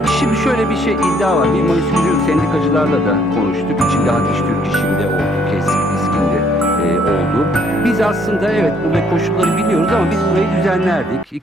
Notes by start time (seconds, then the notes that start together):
Already playing: G3 A#3 D4 A4
0.03 D2 D3 F#3 A3 C#4 A5
0.07 A4 D6
0.50 C#4 A4
0.55 A3
0.96 F#3 A3 C#4
1.01 A4 C#6
1.43 D2 B3 C#4 A4
1.48 A3
1.68 C#4
1.91 D3 F#3 A3 C#4 A4
1.96 C#6
2.37 A1 C#4 A4
2.42 A3
2.84 F#3 A3 C#4
2.89 A4
3.31 A3 C#4 A4
3.36 A3
3.78 G1 G2 D3 F#3 B3 D4 B4 D5 G5 D6
4.24 B3 D4
4.29 F#3
4.71 D3 F#3 B3 F#6
4.76 D4
5.18 G1 B3 D4
5.23 F#3
5.65 G2 D3 F#3 B3 D4 D6
6.12 D2 B3 D4
6.17 F#3
6.58 D3 F#3 B3 E6
6.64 D4
7.05 G1 B3 D4
7.10 F#3
7.53 A1 A2 E3 G3 C#4 E4 G4 C#5 E5 A5 F#6
7.99 C#4 E4
8.04 G3
8.46 E3 G3 C#4
8.52 E4
8.93 A1 C#4 E4
8.98 G3
9.41 A2 E3 G3 C#4 E4 F#5 E6
9.86 E2 C#4 D4 E4
9.91 G3
10.11 E4
10.33 E3 G3 C#4
10.38 E4
10.80 C#4 E4
10.85 G3